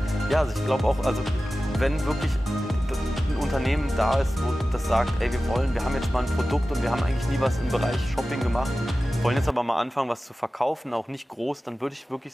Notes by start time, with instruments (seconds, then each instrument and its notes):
Already playing: analog synth pad C3 D#3 G#3 D#4, supersaw synth G#3 C4 D#4 C5 F5, digital synth lead F6, downlifter
0.08 analog synth bass G#1, open hi-hat, ride, shaker
0.20 supersaw synth G#3 C4 D#4 C5 F5, digital synth lead F6, closed hi-hat, shaker
0.32 analog synth bass G#1, kick, clap, closed hi-hat, ride, shaker
0.44 closed hi-hat
0.56 analog synth bass G#2, supersaw synth G#3 C4 D#4 C5 D#5, digital synth lead D#6, open hi-hat, ride, shaker
0.68 closed hi-hat, shaker
0.79 analog synth bass G#1, supersaw synth G#3 C4 D#4 C5 D#5, digital synth lead D#6, kick, closed hi-hat, ride, shaker
0.91 closed hi-hat
1.03 analog synth bass G#1, supersaw synth G#3 C4 D#4 C5 D#5, digital synth lead D#6, open hi-hat, ride, shaker
1.15 closed hi-hat, shaker
1.27 analog synth bass G#1, kick, clap, closed hi-hat, ride, shaker
1.39 supersaw synth G#3 C4 D#4 C5 G#5, digital synth lead G#6, closed hi-hat
1.51 analog synth bass G#1, open hi-hat, ride, shaker
1.63 closed hi-hat, shaker
1.75 analog synth bass G#1, supersaw synth G#3 C4 D#4 C5 F5, digital synth lead F6, kick, closed hi-hat, ride, shaker
1.87 closed hi-hat
1.98 analog synth bass G#1, open hi-hat, ride, shaker
2.10 supersaw synth G#3 C4 D#4 C5 F5, digital synth lead F6, closed hi-hat, shaker
2.22 analog synth bass G#1, kick, clap, closed hi-hat, ride, shaker
2.34 closed hi-hat
2.46 analog synth bass G#2, supersaw synth G#3 C4 D#4 C5 D#5, digital synth lead D#6, open hi-hat, ride, shaker
2.58 closed hi-hat, shaker
2.70 analog synth bass D#1, analog synth pad D#3 G3 A#3 G4, supersaw synth G3 A#3 D#4 A#4 D#5, digital synth lead D#6, kick, closed hi-hat, ride, shaker
2.82 closed hi-hat
2.94 analog synth bass D#1, supersaw synth G3 A#3 D#4 A#4 D#5, digital synth lead D#6, open hi-hat, ride, shaker
3.06 closed hi-hat, shaker
3.17 analog synth bass D#1, kick, clap, closed hi-hat, ride, shaker
3.29 supersaw synth G3 A#3 D#4 A#4 G5, digital synth lead G6, closed hi-hat
3.41 analog synth bass D#1, open hi-hat, ride, shaker
3.53 closed hi-hat, shaker
3.65 analog synth bass D#1, supersaw synth G3 A#3 D#4, digital synth lead F6, kick, closed hi-hat, ride, shaker
3.77 closed hi-hat
3.89 analog synth bass D#1, open hi-hat, ride, shaker
4.01 supersaw synth G3 A#3 D#4 A#4 F5, digital synth lead F6, closed hi-hat, shaker
4.13 analog synth bass D#1, kick, clap, closed hi-hat, ride, shaker
4.25 closed hi-hat
4.37 analog synth bass D#2, supersaw synth G3 A#3 D#4 A#4 D#5, digital synth lead D#6, open hi-hat, ride, shaker
4.48 closed hi-hat, shaker
4.60 analog synth bass D#1, supersaw synth G3 A#3 D#4 A#4 D#5, digital synth lead D#6, kick, closed hi-hat, ride, shaker
4.72 closed hi-hat
4.84 analog synth bass D#1, supersaw synth G3 A#3 D#4 A#4 D#5, digital synth lead D#6, open hi-hat, ride, shaker
4.96 closed hi-hat, shaker
5.08 analog synth bass D#1, kick, clap, closed hi-hat, ride, shaker
5.20 supersaw synth G3 A#3 D#4 A#4 G5, digital synth lead G6, closed hi-hat
5.32 analog synth bass D#1, open hi-hat, ride, shaker
5.44 closed hi-hat, shaker
5.56 analog synth bass D#1, supersaw synth G3 A#3 D#4 A#4 F5, digital synth lead F6, kick, closed hi-hat, ride, shaker
5.68 closed hi-hat
5.79 analog synth bass D#1, supersaw synth G3 A#3 D#4 A#4 F5, digital synth lead F6, open hi-hat, ride, shaker
5.91 closed hi-hat, shaker
6.03 analog synth bass D#1, kick, clap, closed hi-hat, ride, shaker
6.15 supersaw synth G3 A#3 D#4 A#4 F5, digital synth lead F6, closed hi-hat
6.27 analog synth bass D#2, open hi-hat, ride, shaker
6.39 supersaw synth G3 A#3 D#4 A#4 F5, digital synth lead F6, closed hi-hat, shaker
6.51 analog synth bass A#1, analog synth pad C#3 G#3 F4, supersaw synth G#3 C#4 F4 A#4 F5, digital synth lead F6, kick, closed hi-hat, ride, shaker
6.63 closed hi-hat
6.75 analog synth bass A#1, supersaw synth G#3 C#4 F4 A#4 F5, digital synth lead F6, open hi-hat, ride, shaker
6.87 closed hi-hat, shaker
6.98 analog synth bass A#1, kick, clap, closed hi-hat, ride, shaker
7.10 supersaw synth G#3 C#4 F4 A#4 G#5, digital synth lead G#6, closed hi-hat
7.22 analog synth bass A#1, open hi-hat, ride, shaker
7.34 closed hi-hat, shaker
7.46 analog synth bass A#1, supersaw synth G#3 C#4 F4 A#4 G5, digital synth lead G6, kick, closed hi-hat, ride, shaker
7.58 closed hi-hat
7.70 analog synth bass A#1, open hi-hat, ride, shaker
7.82 supersaw synth G#3 C#4 F4 A#4 G5, digital synth lead G6, closed hi-hat, shaker
7.93 analog synth bass A#1, kick, clap, closed hi-hat, ride, shaker
8.06 closed hi-hat
8.17 analog synth bass A#2, supersaw synth G#3 C#4 F4 A#4 F5, digital synth lead F6, open hi-hat, ride, shaker
8.29 closed hi-hat, shaker
8.41 analog synth bass A#1, supersaw synth G#3 C#4 F4 A#4 F5, analog synth pad D#4, digital synth lead F6, kick, closed hi-hat, ride, shaker
8.53 closed hi-hat
8.65 analog synth bass A#1, supersaw synth G#3 C#4 F4 A#4 F5, digital synth lead F6, open hi-hat, ride, shaker
8.77 closed hi-hat, shaker
8.89 analog synth bass A#1, kick, clap, closed hi-hat, ride, shaker
9.01 supersaw synth G#3 C#4 F4 A#4 G#5, digital synth lead G#6, closed hi-hat
9.13 analog synth bass A#1, open hi-hat, ride, shaker
9.25 closed hi-hat, shaker
9.36 analog synth bass A#1, supersaw synth G#3 C#4 F4 A#4 G5, digital synth lead G6, kick, closed hi-hat, ride, shaker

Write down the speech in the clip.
Ja, also ich glaube auch, also wenn wirklich ein Unternehmen da ist, wo das sagt, ey, wir wollen, wir haben jetzt mal ein Produkt und wir haben eigentlich nie was im Bereich Shopping gemacht, wollen jetzt aber mal anfangen, was zu verkaufen, auch nicht groß, dann würde ich wirklich